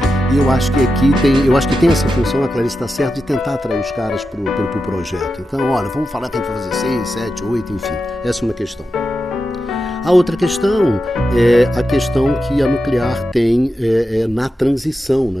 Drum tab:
HH |x-x-x-------|------------|------------|------------|
SD |------oo-ooo|------------|------------|------------|
BD |o-----------|------------|------------|------------|

HH |------------|------------|
SD |------------|------------|
BD |------------|------------|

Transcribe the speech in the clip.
E eu acho que aqui tem, eu acho que tem essa função, a Clarice está certa, de tentar atrair os caras para o pro, pro projeto. Então, olha, vamos falar que a gente vai fazer seis, sete, oito, enfim. Essa é uma questão. A outra questão é a questão que a nuclear tem é, é, na transição, na